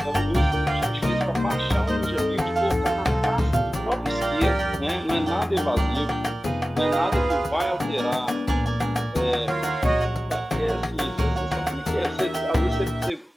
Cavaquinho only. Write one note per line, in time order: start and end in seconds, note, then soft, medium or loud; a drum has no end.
0.14 0.33 A#4 medium
0.14 0.32 D5 medium
0.14 0.32 G5 medium
0.34 0.50 F4 medium
0.34 0.50 A#4 medium
0.34 0.51 D5 medium
0.34 0.51 G5 medium
0.52 0.66 A#4 medium
0.52 0.67 D5 medium
0.52 0.67 G5 medium
0.67 0.83 F4 soft
0.67 0.83 A#4 medium
0.67 0.82 D5 medium
0.67 0.81 G5 medium
0.82 1.00 A#4 medium
0.82 1.00 D5 medium
0.82 0.99 G5 medium
1.02 1.34 D#4 medium
1.02 1.34 A#4 medium
1.02 1.35 C5 medium
1.02 1.35 D#5 medium
1.35 muted cavaquinho stroke soft
1.50 1.68 A#4 soft
1.50 1.68 C5 medium
1.50 1.67 D#5 medium
1.70 1.86 D#4 soft
1.70 1.86 A#4 medium
1.70 1.86 C5 medium
1.70 1.86 D#5 medium
1.87 2.19 A#4 medium
1.87 2.18 C5 medium
1.87 2.16 D#5 medium
2.17 2.36 A#4 medium
2.17 2.35 C5 medium
2.17 2.35 D#5 medium
2.37 2.53 D#4 soft
2.37 2.54 A4 soft
2.37 2.54 C5 soft
2.37 2.54 F5 soft
2.56 2.70 A4 medium
2.56 2.70 C5 medium
2.56 2.70 F5 medium
2.71 muted cavaquinho stroke soft
2.86 3.04 A4 medium
2.86 3.03 C5 medium
2.86 3.03 F5 medium
3.05 3.21 D#4 medium
3.05 3.21 A4 medium
3.05 3.22 C5 medium
3.05 3.22 F5 medium
3.23 3.37 A4 medium
3.23 3.38 C5 medium
3.23 3.38 F5 medium
3.38 3.54 D#4 soft
3.38 3.54 A4 medium
3.38 3.54 C5 soft
3.38 3.52 F5 medium
3.54 3.72 A4 soft
3.54 3.71 C5 medium
3.54 3.71 F5 medium
3.74 4.05 D4 soft
3.74 4.05 A#4 soft
3.74 4.05 D5 soft
3.74 4.06 G5 medium
4.06 muted cavaquinho stroke soft
4.22 4.39 A#4 medium
4.22 4.39 D5 medium
4.22 4.38 G5 medium
4.41 4.57 D4 soft
4.41 4.57 A#4 medium
4.41 4.57 D5 medium
4.41 4.58 G5 medium
4.59 4.90 A#4 medium
4.59 4.89 D5 medium
4.59 4.88 G5 medium
4.89 5.07 A#4 soft
4.89 5.07 D5 medium
4.89 5.06 G5 medium
5.09 5.25 D4 soft
5.09 5.25 A#4 soft
5.09 5.25 D5 soft
5.09 5.25 G5 soft
5.26 5.40 A#4 soft
5.26 5.41 D5 medium
5.26 5.41 G5 medium
5.41 muted cavaquinho stroke soft
5.57 5.75 A#4 medium
5.57 5.74 D5 medium
5.57 5.74 G5 medium
5.77 5.92 D4 medium
5.77 5.93 A#4 medium
5.77 5.93 D5 medium
5.77 5.93 G5 medium
5.95 6.09 A#4 medium
5.95 6.09 D5 medium
5.95 6.10 G5 medium
6.09 6.25 D4 soft
6.09 6.25 A#4 soft
6.09 6.24 D5 soft
6.09 6.23 G5 medium
6.24 6.42 A#4 medium
6.24 6.42 D5 medium
6.24 6.42 G5 medium
6.44 6.75 D#4 soft
6.44 6.76 G#4 soft
6.44 6.76 B4 medium
6.44 6.76 F5 medium
6.76 muted cavaquinho stroke soft
6.92 7.10 G#4 medium
6.92 7.10 B4 medium
6.92 7.09 F5 medium
7.12 7.28 D#4 soft
7.12 7.28 G#4 medium
7.12 7.28 B4 medium
7.12 7.29 F5 medium
7.30 7.61 G#4 medium
7.30 7.60 B4 medium
7.30 7.59 F5 medium
7.60 7.78 G#4 medium
7.60 7.78 B4 medium
7.60 7.77 F5 medium
7.80 7.96 D4 soft
7.80 7.96 A#4 soft
7.80 7.96 D5 medium
7.80 7.97 G#5 soft
7.98 8.11 A#4 medium
7.98 8.12 D5 medium
7.98 8.12 G#5 medium
8.12 muted cavaquinho stroke soft
8.27 8.46 A#4 medium
8.27 8.45 D5 medium
8.27 8.45 G#5 medium
8.47 8.63 D4 medium
8.47 8.64 A#4 medium
8.47 8.64 D5 medium
8.47 8.64 G#5 medium
8.66 8.79 A#4 medium
8.66 8.80 D5 medium
8.66 8.80 G#5 medium
8.80 8.96 D4 soft
8.80 8.96 A#4 medium
8.80 8.96 D5 soft
8.80 8.95 G#5 medium
8.96 9.14 A#4 soft
8.96 9.13 D5 medium
8.96 9.13 G#5 medium
9.16 9.47 D#4 soft
9.16 9.48 A#4 soft
9.16 9.48 C#5 medium
9.16 9.48 F#5 medium
9.48 muted cavaquinho stroke soft
9.64 9.82 A#4 medium
9.64 9.81 C#5 medium
9.64 9.81 F#5 medium
9.84 9.99 D#4 soft
9.84 10.00 A#4 soft
9.84 10.00 C#5 medium
9.84 10.00 F#5 medium
10.01 10.32 A#4 medium
10.01 10.31 C#5 medium
10.01 10.30 F#5 medium
10.31 10.49 A#4 soft
10.31 10.49 C#5 medium
10.31 10.48 F#5 medium
10.51 10.67 D#4 soft
10.51 10.67 A#4 soft
10.51 10.67 C#5 medium
10.51 10.67 F#5 soft
10.68 10.82 A#4 medium
10.68 10.83 C#5 medium
10.68 10.83 F#5 medium
10.83 muted cavaquinho stroke soft
10.98 11.17 A#4 soft
10.98 11.16 C#5 medium
10.98 11.16 F#5 medium
11.18 11.34 D#4 medium
11.18 11.34 A#4 medium
11.18 11.35 C#5 medium
11.18 11.35 F#5 medium
11.36 11.50 A#4 soft
11.36 11.51 C#5 medium
11.36 11.51 F#5 medium
11.51 11.67 D#4 soft
11.51 11.67 A#4 medium
11.51 11.66 C#5 medium
11.51 11.65 F#5 soft
11.66 11.85 A#4 medium
11.66 11.84 C#5 soft
11.66 11.84 F#5 medium
11.86 12.18 D4 soft
11.86 12.18 A#4 soft
11.86 12.18 E5 medium
12.19 muted cavaquinho stroke soft
12.34 12.52 A#4 medium
12.34 12.52 E5 medium
12.34 12.51 G5 medium
12.54 12.70 D4 soft
12.54 12.70 A#4 soft
12.54 12.71 E5 soft
12.54 12.70 G5 medium
12.72 13.02 A#4 medium
12.72 13.02 E5 medium
12.72 13.01 G5 medium
13.02 13.10 A#4 medium
13.02 13.10 E5 medium
13.02 13.10 G5 medium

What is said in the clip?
no script a gente fez para baixar o Ninja Build e colocar na pasta do próprio Skia, né? não é nada evasivo, não é nada que vai alterar é, porque assim, você, sabe como é que é. Às vezes você,